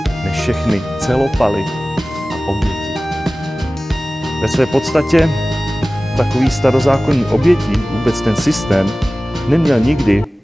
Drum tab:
SD |o-o-o-o-o-o-ooo-|o-ooooo-o-o-ooo-|o-ooo-ooo-o-oooo|o-o-o-ooo-o-ooo-|
BD |o-------o-------|o-------o-------|o-------o-------|o-------o-------|